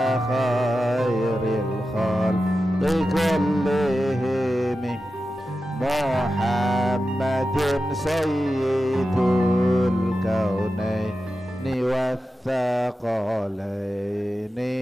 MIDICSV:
0, 0, Header, 1, 2, 480
1, 0, Start_track
1, 0, Key_signature, -2, "minor"
1, 0, Tempo, 952381
1, 27, Time_signature, 3, 2, 24, 8
1, 987, Tempo, 1050788
1, 2427, Tempo, 1011804
1, 2907, Tempo, 931677
1, 5800, End_track
2, 0, Start_track
2, 0, Title_t, "Harp"
2, 0, Program_c, 0, 46
2, 0, Note_on_c, 0, 62, 55
2, 0, Note_on_c, 0, 74, 57
2, 25, Note_on_c, 0, 46, 76
2, 28, Note_on_c, 0, 86, 86
2, 138, Note_off_c, 0, 74, 0
2, 144, Note_on_c, 0, 74, 55
2, 174, Note_off_c, 0, 62, 0
2, 180, Note_on_c, 0, 62, 52
2, 259, Note_on_c, 0, 67, 58
2, 373, Note_off_c, 0, 74, 0
2, 379, Note_on_c, 0, 74, 57
2, 492, Note_on_c, 0, 48, 69
2, 494, Note_on_c, 0, 84, 79
2, 516, Note_off_c, 0, 62, 0
2, 517, Note_off_c, 0, 46, 0
2, 518, Note_off_c, 0, 74, 0
2, 519, Note_off_c, 0, 86, 0
2, 616, Note_on_c, 0, 75, 56
2, 660, Note_on_c, 0, 63, 50
2, 729, Note_off_c, 0, 67, 0
2, 735, Note_on_c, 0, 67, 59
2, 856, Note_off_c, 0, 75, 0
2, 862, Note_on_c, 0, 75, 54
2, 984, Note_off_c, 0, 84, 0
2, 988, Note_on_c, 0, 42, 60
2, 990, Note_on_c, 0, 84, 67
2, 1002, Note_off_c, 0, 48, 0
2, 1003, Note_off_c, 0, 67, 0
2, 1005, Note_off_c, 0, 63, 0
2, 1005, Note_off_c, 0, 75, 0
2, 1104, Note_on_c, 0, 74, 52
2, 1138, Note_on_c, 0, 62, 50
2, 1217, Note_on_c, 0, 69, 58
2, 1337, Note_off_c, 0, 74, 0
2, 1343, Note_on_c, 0, 74, 54
2, 1465, Note_on_c, 0, 43, 59
2, 1465, Note_on_c, 0, 82, 70
2, 1480, Note_off_c, 0, 69, 0
2, 1482, Note_off_c, 0, 42, 0
2, 1483, Note_off_c, 0, 84, 0
2, 1582, Note_off_c, 0, 74, 0
2, 1588, Note_on_c, 0, 74, 47
2, 1625, Note_off_c, 0, 62, 0
2, 1630, Note_on_c, 0, 62, 45
2, 1718, Note_on_c, 0, 67, 50
2, 1836, Note_off_c, 0, 74, 0
2, 1841, Note_on_c, 0, 74, 49
2, 1963, Note_on_c, 0, 79, 57
2, 2074, Note_on_c, 0, 77, 43
2, 2194, Note_off_c, 0, 79, 0
2, 2199, Note_on_c, 0, 79, 56
2, 2276, Note_off_c, 0, 77, 0
2, 2316, Note_off_c, 0, 82, 0
2, 2322, Note_on_c, 0, 82, 52
2, 2430, Note_off_c, 0, 67, 0
2, 2436, Note_on_c, 0, 67, 45
2, 2548, Note_off_c, 0, 74, 0
2, 2554, Note_on_c, 0, 74, 49
2, 2596, Note_on_c, 0, 50, 43
2, 2663, Note_off_c, 0, 79, 0
2, 2668, Note_on_c, 0, 79, 55
2, 2749, Note_off_c, 0, 62, 0
2, 2754, Note_on_c, 0, 62, 50
2, 2792, Note_off_c, 0, 82, 0
2, 2798, Note_on_c, 0, 82, 53
2, 2902, Note_off_c, 0, 79, 0
2, 2904, Note_off_c, 0, 43, 0
2, 2908, Note_on_c, 0, 43, 70
2, 2910, Note_on_c, 0, 79, 65
2, 2930, Note_off_c, 0, 50, 0
2, 3029, Note_off_c, 0, 82, 0
2, 3035, Note_on_c, 0, 82, 76
2, 3154, Note_off_c, 0, 74, 0
2, 3156, Note_off_c, 0, 62, 0
2, 3161, Note_on_c, 0, 62, 55
2, 3162, Note_on_c, 0, 74, 59
2, 3270, Note_off_c, 0, 67, 0
2, 3276, Note_on_c, 0, 67, 53
2, 3391, Note_off_c, 0, 82, 0
2, 3398, Note_on_c, 0, 82, 63
2, 3508, Note_off_c, 0, 79, 0
2, 3514, Note_on_c, 0, 79, 57
2, 3632, Note_off_c, 0, 82, 0
2, 3638, Note_on_c, 0, 82, 61
2, 3752, Note_off_c, 0, 79, 0
2, 3758, Note_on_c, 0, 79, 61
2, 3863, Note_off_c, 0, 74, 0
2, 3870, Note_on_c, 0, 74, 53
2, 3996, Note_on_c, 0, 75, 52
2, 4103, Note_off_c, 0, 62, 0
2, 4103, Note_off_c, 0, 74, 0
2, 4108, Note_on_c, 0, 62, 56
2, 4111, Note_on_c, 0, 74, 60
2, 4199, Note_off_c, 0, 75, 0
2, 4225, Note_off_c, 0, 67, 0
2, 4231, Note_on_c, 0, 67, 58
2, 4355, Note_on_c, 0, 81, 67
2, 4357, Note_on_c, 0, 42, 73
2, 4372, Note_off_c, 0, 67, 0
2, 4375, Note_off_c, 0, 43, 0
2, 4375, Note_off_c, 0, 79, 0
2, 4375, Note_off_c, 0, 82, 0
2, 4472, Note_on_c, 0, 84, 75
2, 4587, Note_off_c, 0, 74, 0
2, 4588, Note_off_c, 0, 62, 0
2, 4592, Note_on_c, 0, 62, 57
2, 4595, Note_on_c, 0, 74, 58
2, 4711, Note_on_c, 0, 69, 57
2, 4832, Note_off_c, 0, 84, 0
2, 4838, Note_on_c, 0, 84, 61
2, 4958, Note_off_c, 0, 81, 0
2, 4964, Note_on_c, 0, 81, 59
2, 5075, Note_off_c, 0, 84, 0
2, 5081, Note_on_c, 0, 84, 64
2, 5198, Note_off_c, 0, 81, 0
2, 5204, Note_on_c, 0, 81, 61
2, 5311, Note_off_c, 0, 74, 0
2, 5317, Note_on_c, 0, 74, 54
2, 5442, Note_on_c, 0, 75, 50
2, 5549, Note_off_c, 0, 74, 0
2, 5551, Note_off_c, 0, 62, 0
2, 5556, Note_on_c, 0, 62, 59
2, 5557, Note_on_c, 0, 74, 63
2, 5638, Note_off_c, 0, 75, 0
2, 5662, Note_off_c, 0, 69, 0
2, 5668, Note_on_c, 0, 69, 60
2, 5800, Note_off_c, 0, 42, 0
2, 5800, Note_off_c, 0, 62, 0
2, 5800, Note_off_c, 0, 69, 0
2, 5800, Note_off_c, 0, 74, 0
2, 5800, Note_off_c, 0, 81, 0
2, 5800, Note_off_c, 0, 84, 0
2, 5800, End_track
0, 0, End_of_file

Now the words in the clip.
خير الخلق كلهم. محمد سيد الكونين والثقلين